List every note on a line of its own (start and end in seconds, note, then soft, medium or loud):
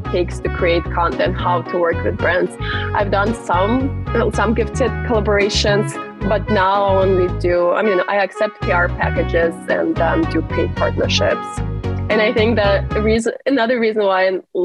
0.05 0.35 B1 loud
0.05 0.24 B3 medium
0.05 0.24 C#4 medium
0.05 0.24 D#4 medium
0.05 0.24 F#4 loud
0.05 0.15 G#4 medium
0.31 0.51 B3 medium
0.31 0.51 C#4 medium
0.31 0.51 D#4 medium
0.31 0.51 F#4 medium
0.45 0.55 C#2 medium
0.45 0.83 F#4 medium
0.58 0.79 C#2 medium
0.58 0.77 B3 medium
0.58 0.78 C#4 medium
0.58 0.78 D#4 medium
0.58 0.78 G#4 medium
0.85 1.05 B1 loud
0.85 1.04 B3 medium
0.85 1.04 C#4 medium
0.85 1.04 D#4 medium
0.85 1.04 F#4 medium
1.12 1.31 B3 loud
1.12 1.31 C#4 loud
1.12 1.31 D#4 loud
1.12 1.31 F#4 loud
1.25 1.40 B1 loud
1.39 1.59 B2 loud
1.39 1.58 B3 medium
1.39 1.58 C#4 medium
1.39 1.60 D#4 medium
1.39 1.58 D#4 medium
1.39 1.58 G#4 medium
1.65 1.85 B3 medium
1.65 1.85 C#4 medium
1.65 1.85 D#4 medium
1.65 1.76 F#4 medium
1.65 1.85 F#4 medium
1.92 2.12 F1 medium
1.92 2.11 B3 medium
1.92 2.12 C#4 medium
1.92 2.12 D#4 medium
1.92 2.12 F#4 medium
1.92 2.03 B4 medium
2.19 2.29 F#1 loud
2.19 2.38 A#3 medium
2.19 2.38 C#4 medium
2.19 2.38 F#4 medium
2.19 2.30 A#4 loud
2.19 2.38 A#4 loud
2.46 2.65 A#3 medium
2.46 2.65 C#4 medium
2.46 2.65 F#4 medium
2.46 2.65 A#4 medium
2.59 2.69 G#1 medium
2.59 2.97 G#4 medium
2.73 2.93 F#1 medium
2.73 2.92 A#3 medium
2.73 2.92 C#4 medium
2.73 2.92 F#4 medium
2.73 2.92 A#4 medium
2.99 3.30 G#1 medium
2.99 3.19 A#3 medium
2.99 3.19 C#4 medium
2.99 3.19 F#4 medium
2.99 3.19 A#4 medium
3.26 3.45 A#3 loud
3.26 3.45 C#4 loud
3.26 3.45 F#4 loud
3.26 3.46 A#4 loud
3.53 3.73 G#1 medium
3.53 3.72 A#3 medium
3.53 3.72 C#4 medium
3.53 3.72 F#4 medium
3.53 3.74 F#4 medium
3.53 3.72 A#4 medium
3.80 4.00 F#1 medium
3.80 3.99 A#3 medium
3.80 3.99 C#4 medium
3.80 3.99 F#4 medium
3.80 3.99 A#4 medium
4.06 4.27 C2 medium
4.06 4.26 A#3 medium
4.06 4.26 C#4 medium
4.06 4.26 F#4 medium
4.06 4.17 G#4 medium
4.06 4.26 A#4 medium
4.33 4.64 C#2 loud
4.33 4.52 G#3 loud
4.33 4.52 C#4 medium
4.33 4.53 E4 medium
4.33 4.44 G#4 loud
4.33 4.53 G#4 loud
4.60 4.79 G#3 medium
4.60 4.79 C#4 medium
4.60 4.79 E4 medium
4.60 4.79 G#4 medium
4.74 4.84 D#2 medium
4.74 5.11 F#4 medium
4.87 5.07 D#2 medium
4.87 5.06 G#3 medium
4.87 5.06 C#4 medium
4.87 5.06 E4 medium
4.87 5.06 G#4 medium
5.14 5.34 C#2 medium
5.14 5.33 G#3 medium
5.14 5.33 C#4 medium
5.14 5.33 E4 medium
5.14 5.33 G#4 medium
5.40 5.60 G#3 loud
5.40 5.60 C#4 loud
5.40 5.60 E4 loud
5.40 5.60 G#4 loud
5.54 5.64 C#2 loud
5.67 5.87 C#3 loud
5.67 5.86 G#3 medium
5.67 5.87 C#4 medium
5.67 5.88 E4 medium
5.67 5.87 E4 medium
5.67 5.87 G#4 medium
5.94 6.13 G#3 medium
5.94 6.13 C#4 medium
5.94 6.13 E4 medium
5.94 6.05 G#4 medium
5.94 6.13 G#4 medium
6.21 6.41 G#1 loud
6.21 6.64 G#3 medium
6.21 6.64 B3 medium
6.21 6.64 D#4 medium
6.21 6.64 G#4 medium
6.21 6.31 B4 medium
6.48 6.58 G#1 loud
6.48 6.58 B4 loud
6.74 6.94 G#3 medium
6.74 6.94 B3 medium
6.74 6.94 D#4 medium
6.74 6.94 G#4 medium
6.88 6.98 F#1 medium
6.88 7.26 G#4 medium
7.01 7.21 G#1 loud
7.01 7.20 G#3 medium
7.01 7.20 B3 medium
7.01 7.20 D#4 medium
7.01 7.21 G#4 medium
7.28 7.48 G#1 medium
7.28 7.47 G#3 medium
7.28 7.47 B3 medium
7.28 7.47 D#4 medium
7.28 7.47 G#4 medium
7.82 8.03 F#4 medium
8.35 8.46 G#4 medium
8.62 8.92 B1 loud
8.62 8.81 F#3 loud
8.62 8.81 B3 medium
8.62 8.81 C#4 medium
8.62 8.81 D#4 medium
8.62 8.81 F#4 loud
8.62 8.72 G#4 loud
8.89 9.08 F#3 medium
8.89 9.08 B3 medium
8.89 9.08 C#4 medium
8.89 9.08 D#4 medium
8.89 9.08 F#4 medium
9.02 9.12 D#2 loud
9.02 9.40 F#4 medium
9.15 9.36 B1 loud
9.15 9.35 F#3 medium
9.15 9.35 B3 medium
9.15 9.35 C#4 medium
9.15 9.35 D#4 medium
9.15 9.35 F#4 medium
9.42 9.61 F#3 medium
9.42 9.62 B3 medium
9.42 9.62 C#4 medium
9.42 9.62 D#4 medium
9.42 9.62 F#4 medium
9.69 9.88 F#3 loud
9.69 9.88 B3 medium
9.69 9.88 C#4 medium
9.69 9.88 D#4 medium
9.69 9.88 F#4 loud
9.96 10.16 B1 medium
9.96 10.15 F#3 loud
9.96 10.15 B3 medium
9.96 10.15 C#4 loud
9.96 10.17 D#4 medium
9.96 10.15 D#4 medium
9.96 10.15 G#4 loud
10.23 10.43 G#1 loud
10.23 10.42 F#3 loud
10.23 10.42 B3 medium
10.23 10.42 C#4 medium
10.23 10.42 D#4 medium
10.23 10.33 F#4 medium
10.23 10.42 F#4 loud
10.49 10.70 F1 loud
10.49 10.69 F#3 medium
10.49 10.69 B3 medium
10.49 10.69 C#4 medium
10.49 10.69 D#4 medium
10.49 10.69 F#4 medium
10.49 10.60 B4 medium
10.76 10.96 F#1 loud
10.76 10.95 F#3 loud
10.76 10.95 A#3 medium
10.76 10.95 C#4 medium
10.76 10.96 F#4 medium
10.76 10.87 A#4 loud
10.76 10.96 A#4 loud
11.03 11.23 F#1 loud
11.03 11.22 F#3 medium
11.03 11.22 A#3 medium
11.03 11.22 C#4 medium
11.03 11.22 F#4 medium
11.03 11.22 A#4 medium
11.17 11.54 G#4 medium
11.30 11.49 F#3 medium
11.30 11.49 A#3 medium
11.30 11.49 C#4 medium
11.30 11.49 F#4 medium
11.30 11.49 A#4 medium
11.57 11.77 G#1 loud
11.57 11.76 F#3 medium
11.57 11.76 A#3 medium
11.57 11.76 C#4 medium
11.57 11.76 F#4 medium
11.57 11.76 A#4 medium
11.83 12.04 F#1 loud
11.83 12.03 F#3 loud
11.83 12.03 A#3 medium
11.83 12.03 C#4 medium
11.83 12.03 F#4 medium
11.83 12.03 A#4 loud
12.10 12.29 F#3 loud
12.10 12.29 A#3 medium
12.10 12.29 C#4 medium
12.10 12.31 F#4 medium
12.10 12.29 F#4 medium
12.10 12.30 A#4 loud
12.37 12.57 F#1 medium
12.37 12.56 F#3 loud
12.37 12.56 A#3 loud
12.37 12.56 C#4 loud
12.37 12.56 F#4 loud
12.37 12.56 A#4 loud
12.64 12.84 C2 loud
12.64 12.83 F#3 medium
12.64 12.83 A#3 medium
12.64 12.83 C#4 medium
12.64 12.83 F#4 medium
12.64 12.74 G#4 medium
12.64 12.83 A#4 medium
12.90 13.16 C#2 loud
12.90 13.10 E3 loud
12.90 13.10 G#3 medium
12.90 13.10 C#4 medium
12.90 13.10 E4 medium
12.90 13.01 G#4 loud
12.90 13.10 G#4 loud